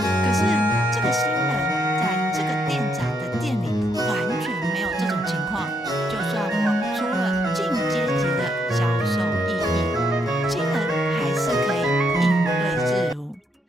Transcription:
0.00 0.34 F#2 medium
0.00 0.34 C#4 soft
0.00 3.93 F#4 soft
0.00 3.94 A#4 soft
0.00 3.46 A#4 medium
0.00 1.05 G#5 loud
0.04 0.40 F#2 medium
0.37 0.67 G#2 medium
0.37 0.70 G#2 medium
0.70 1.00 A#2 medium
0.70 0.79 A#2 medium
1.03 1.33 B2 medium
1.03 1.12 B2 medium
1.03 3.00 F#5 medium
1.35 1.65 C#3 medium
1.35 1.68 C#3 medium
1.69 2.04 D#3 medium
1.69 1.99 D#3 medium
2.01 2.31 F#3 medium
2.01 2.34 F#3 medium
2.34 2.64 D#3 medium
2.34 2.69 D#3 medium
2.66 2.96 C#3 medium
2.66 3.00 C#3 medium
3.00 3.30 B2 soft
3.00 3.08 B2 medium
3.32 3.63 A#2 medium
3.32 3.41 A#2 medium
3.65 3.95 G#2 medium
3.65 3.98 G#2 medium
3.94 5.82 D#4 soft
3.94 5.83 F#4 soft
3.94 5.84 B4 soft
3.98 4.27 B2 soft
3.98 4.29 B2 soft
3.98 4.28 F#5 medium
4.29 4.58 D#3 soft
4.29 4.39 D#3 medium
4.29 4.48 G#5 medium
4.46 4.64 B5 medium
4.62 4.91 E3 soft
4.62 4.71 E3 soft
4.62 4.94 A#5 medium
4.93 5.22 F#3 soft
4.93 5.25 F#3 soft
4.93 5.11 G#5 medium
5.10 5.23 E5 medium
5.24 5.54 E3 soft
5.24 5.34 E3 soft
5.24 5.89 F#5 medium
5.57 5.86 D#3 soft
5.57 5.66 D#3 soft
5.84 7.71 C#4 soft
5.84 7.71 F#4 soft
5.84 7.72 A#4 soft
5.84 6.21 E5 medium
5.89 6.17 C#3 soft
5.89 6.20 C#3 soft
5.89 7.73 C#5 medium
6.19 6.48 E3 soft
6.19 6.51 E3 soft
6.19 6.35 F#5 medium
6.36 6.51 G#5 medium
6.49 6.80 G#3 soft
6.49 6.82 G#3 medium
6.49 6.68 A#5 medium
6.66 6.81 F#5 medium
6.82 7.13 A#3 medium
6.82 7.11 A#3 soft
6.82 6.98 G#5 medium
6.98 7.14 E5 medium
7.13 7.42 F#3 soft
7.13 7.48 F#3 medium
7.13 7.46 F#5 medium
7.45 7.73 E3 soft
7.45 7.77 E3 soft
7.45 7.77 E5 medium
7.72 9.57 B3 soft
7.72 9.58 F#4 soft
7.72 8.07 D#5 medium
7.76 8.05 D#3 soft
7.76 8.07 D#3 medium
7.76 8.67 B4 medium
8.07 8.35 C#3 soft
8.07 8.38 C#3 medium
8.07 8.23 C#5 medium
8.23 8.41 A#4 medium
8.38 8.66 B2 soft
8.38 8.47 B2 soft
8.38 8.69 B4 medium
8.69 8.97 A#2 soft
8.69 9.00 A#2 medium
8.69 9.65 A#4 medium
8.69 9.02 C#5 medium
9.00 9.29 G#2 soft
9.00 9.32 G#2 soft
9.00 9.66 D#5 medium
9.32 9.60 F#2 soft
9.32 9.41 F#2 medium
9.59 9.92 G#3 soft
9.59 11.46 E4 soft
9.59 11.47 G#4 soft
9.63 9.91 E2 soft
9.63 9.95 E2 medium
9.63 10.57 G#4 medium
9.63 9.95 C#5 medium
9.95 10.23 A#2 medium
9.95 10.28 A#2 medium
9.95 10.10 E5 medium
10.11 10.18 D#5 medium
10.26 10.54 C#3 medium
10.26 10.58 C#3 medium
10.26 10.42 C#5 medium
10.44 10.50 E5 medium
10.57 10.85 E3 soft
10.57 10.89 E3 medium
10.57 11.54 A#4 medium
10.57 10.76 D#5 medium
10.75 10.91 B4 medium
10.88 11.17 D#3 medium
10.88 11.22 D#3 medium
10.88 11.39 C#5 medium
11.20 11.49 C#3 medium
11.20 11.52 C#3 medium
11.37 11.52 E5 medium
11.46 13.13 G#3 soft
11.46 13.13 D#4 soft
11.46 13.13 G#4 soft
11.51 11.80 B2 soft
11.51 11.60 B2 medium
11.51 12.19 G#4 medium
11.51 11.71 D#5 medium
11.70 11.83 G#5 medium
11.82 12.11 C#3 soft
11.82 12.14 C#3 medium
11.82 12.02 B5 medium
12.00 12.17 C#6 medium
12.14 12.43 F3 soft
12.14 12.45 F3 medium
12.14 12.32 B5 medium
12.31 12.48 A#5 medium
12.46 12.76 D#3 medium
12.46 12.75 D#3 soft
12.46 13.13 B4 medium
12.46 12.76 G#5 medium
12.77 13.08 B2 medium
12.77 13.06 B2 soft
12.77 13.13 F#5 medium
13.09 13.13 C#3 medium

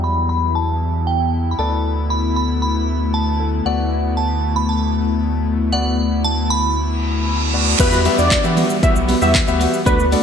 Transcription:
0.00 1.55 E2 medium
0.00 1.57 E3 medium
0.00 1.55 F#3 medium
0.00 1.55 G3 medium
0.00 7.76 B3 medium
0.00 5.69 E4 medium
0.00 1.55 E5 medium
0.00 0.28 B5 loud
0.29 0.41 B5 medium
0.55 1.09 A5 medium
1.07 1.43 G5 medium
1.51 1.59 B5 medium
1.58 3.62 D2 medium
1.58 7.76 D3 medium
1.58 7.76 A3 medium
1.58 3.36 B3 medium
1.58 3.36 A4 medium
1.58 3.37 D5 medium
1.58 2.12 A5 medium
2.10 2.35 B5 loud
2.36 2.61 B5 medium
2.62 3.15 B5 medium
3.14 3.50 A5 medium
3.39 3.64 B3 soft
3.39 3.66 A4 soft
3.39 3.66 B4 medium
3.65 7.75 D2 medium
3.65 5.68 B3 medium
3.65 5.69 F#4 medium
3.65 5.69 D5 medium
3.65 4.19 F#5 medium
4.17 4.53 A5 medium
4.56 4.69 B5 medium
4.69 5.43 A5 medium
5.72 7.50 B3 medium
5.72 7.77 E4 medium
5.72 7.50 F#4 medium
5.72 7.50 D5 medium
5.72 6.26 F#5 medium
6.24 6.51 A5 medium
6.50 7.50 B5 medium
6.76 reverse cymbal medium
7.53 7.78 B3 medium
7.53 7.78 F#4 medium
7.53 7.80 D5 medium
7.79 8.09 E2 loud
7.79 9.84 E3 medium
7.79 9.84 G3 medium
7.79 7.99 B3 medium
7.79 10.22 B3 medium
7.79 7.99 F#4 medium
7.79 8.00 G4 medium
7.79 7.99 B4 loud
7.79 8.00 E5 medium
7.79 10.22 F#5 loud
7.79 muted clean electric guitar stroke medium
7.79 kick loud
7.79 closed hi-hat medium
7.79 crash loud
7.79 downlifter medium
7.79 shaker medium
7.92 8.04 G3 medium
7.92 8.05 B3 medium
7.92 8.06 F#4 loud
7.92 shaker medium
8.05 8.19 G3 medium
8.05 8.35 B3 medium
8.05 8.18 B3 medium
8.05 8.36 F#4 medium
8.05 8.17 F#4 medium
8.05 8.36 G4 medium
8.05 8.36 E5 medium
8.05 open hi-hat medium
8.05 shaker medium
8.18 8.38 E2 medium
8.18 8.55 D5 medium
8.18 muted clean electric guitar stroke soft
8.18 shaker medium
8.31 kick loud
8.31 clap loud
8.31 closed hi-hat medium
8.31 shaker medium
8.43 8.64 E3 medium
8.43 8.74 B3 medium
8.43 8.74 F#4 medium
8.43 8.74 G4 medium
8.43 8.74 E5 medium
8.43 muted clean electric guitar stroke soft
8.43 shaker medium
8.57 8.74 G3 medium
8.57 8.70 B3 medium
8.57 8.69 F#4 loud
8.57 open hi-hat medium
8.57 shaker medium
8.70 muted clean electric guitar stroke soft
8.70 shaker medium
8.82 9.13 B3 medium
8.82 9.13 F#4 medium
8.82 9.13 G4 medium
8.82 9.13 E5 medium
8.82 8.93 E5 medium
8.82 muted clean electric guitar stroke soft
8.82 kick loud
8.82 closed hi-hat medium
8.82 shaker medium
8.96 9.15 B1 medium
8.96 muted clean electric guitar stroke soft
8.96 shaker medium
9.08 9.22 G3 medium
9.08 9.21 B3 medium
9.08 9.20 F#4 medium
9.08 open hi-hat medium
9.08 shaker soft
9.21 9.41 E2 loud
9.21 9.33 G3 medium
9.21 9.42 B3 medium
9.21 9.34 B3 medium
9.21 9.34 F#4 medium
9.21 9.42 F#4 medium
9.21 9.42 G4 medium
9.21 9.31 E5 medium
9.21 9.42 E5 medium
9.21 shaker medium
9.35 kick loud
9.35 clap loud
9.35 closed hi-hat medium
9.35 shaker medium
9.47 9.67 D2 medium
9.47 9.78 B3 medium
9.47 9.78 F#4 medium
9.47 9.78 G4 medium
9.47 9.78 E5 loud
9.47 muted clean electric guitar stroke medium
9.47 shaker medium
9.60 9.77 G3 medium
9.60 9.73 B3 loud
9.60 9.72 F#4 loud
9.60 open hi-hat medium
9.60 shaker medium
9.73 muted clean electric guitar stroke medium
9.73 shaker medium
9.85 10.16 D2 loud
9.85 10.22 D3 medium
9.85 10.03 A3 medium
9.85 10.22 A3 medium
9.85 10.06 B3 medium
9.85 9.99 D4 loud
9.85 10.06 F#4 medium
9.85 9.97 F#4 loud
9.85 10.07 A4 medium
9.85 10.05 B4 loud
9.85 10.07 D5 medium
9.85 kick loud
9.85 closed hi-hat medium
9.85 shaker medium
9.99 muted clean electric guitar stroke medium
9.99 shaker medium
10.11 10.22 A3 medium
10.11 10.22 B3 medium
10.11 10.22 D4 medium
10.11 10.22 F#4 medium
10.11 10.22 A4 medium
10.11 10.22 D5 medium
10.11 open hi-hat medium
10.11 shaker medium

